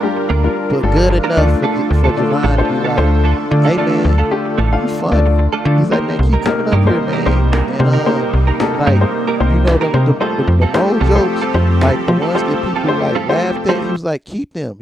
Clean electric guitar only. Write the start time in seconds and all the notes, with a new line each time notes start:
0.02 muted clean electric guitar stroke
0.17 muted clean electric guitar stroke
0.29 A#3 D4 F4 A#4
0.43 A#3 D4 F4 A#4
0.56 muted clean electric guitar stroke
0.70 muted clean electric guitar stroke
0.97 muted clean electric guitar stroke
1.10 muted clean electric guitar stroke
1.24 A#3 D4 F4 A#4
1.36 A3 D4 F4 A4
1.51 muted clean electric guitar stroke
1.63 A3 D4 F4 A4
1.90 muted clean electric guitar stroke
2.04 A3 D4 F4 A4
2.17 muted clean electric guitar stroke
2.31 muted clean electric guitar stroke
2.43 A3 D4 F4 A4
2.57 A3 D4 F4 A4
2.70 muted clean electric guitar stroke
2.84 A3 D4 F4 A4
2.97 A3 D4 F4 A4
3.11 muted clean electric guitar stroke
3.24 A3 D4 F4 A4
3.38 muted clean electric guitar stroke
3.51 muted clean electric guitar stroke
3.65 A3 D4 F4 A4
3.77 A3 D4 F4 A4
4.04 muted clean electric guitar stroke
4.18 A3 D4 F4 A4
4.31 muted clean electric guitar stroke
4.45 muted clean electric guitar stroke
4.58 A3 D4 F4 A4
4.72 A3 D4 F4 A4
4.85 muted clean electric guitar stroke
4.99 muted clean electric guitar stroke
5.26 muted clean electric guitar stroke
5.38 muted clean electric guitar stroke
5.53 A3 D4 F4 A4
5.65 A3 D4 F4 A4
5.79 muted clean electric guitar stroke
5.92 A#3 D#4 G4 A#4
6.19 muted clean electric guitar stroke
6.33 A#3 D#4 G4 A#4
6.45 muted clean electric guitar stroke
6.59 muted clean electric guitar stroke
6.72 A#3 D#4 G4 A#4
6.86 A#3 D#4 G4 A#4
6.99 muted clean electric guitar stroke
7.13 A#3 D#4 G4 A#4
7.25 A#3 D#4 G4 A#4
7.40 muted clean electric guitar stroke
7.52 A#3 D#4 G4 A#4
7.66 muted clean electric guitar stroke
7.79 muted clean electric guitar stroke
7.93 A#3 D#4 G4 A#4
8.06 A#3 D#4 G4 A#4
8.47 A#3 D#4 G4 A#4
8.60 muted clean electric guitar stroke
8.74 muted clean electric guitar stroke
8.86 A#3 D#4 G4 A#4
9.01 A#3 D#4 G4 A#4
9.13 muted clean electric guitar stroke
9.27 A#3 D#4 G4 A#4
9.40 A#3 D#4 G4 A#4
9.54 muted clean electric guitar stroke
9.67 muted clean electric guitar stroke
9.81 A#3 D#4 G4 A#4
9.94 A#3 D#4 G4 A#4
10.20 G3 C4 F4 A4
10.47 muted clean electric guitar stroke
10.62 G3 C4 F4 A4
10.88 muted clean electric guitar stroke
11.00 G3 C4 F4 A4
11.15 G3 C4 F4 A4
11.27 muted clean electric guitar stroke
11.41 G3 C4 F4 A4
11.54 G3 C4 F4 A4
11.69 muted clean electric guitar stroke
11.81 G3 C4 F4 A4
11.95 muted clean electric guitar stroke
12.08 muted clean electric guitar stroke
12.22 G3 C4 F4 A4
12.34 G3 C4 F4 A4
12.61 muted clean electric guitar stroke
12.76 G3 C4 F4 A4
12.88 muted clean electric guitar stroke
13.03 muted clean electric guitar stroke
13.15 G3 C4 F4 A4
13.29 G3 C4 F4 A4
13.42 muted clean electric guitar stroke
13.56 muted clean electric guitar stroke
13.69 G3 C4 F4 A4
13.83 muted clean electric guitar stroke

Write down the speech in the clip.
But good enough for for Javon to be like, "Hey man, you funny." He's like, "Man, keep coming up here, man." And um, like you know them them them, them old jokes, like the ones that people like laughed at. He was like, "Keep them.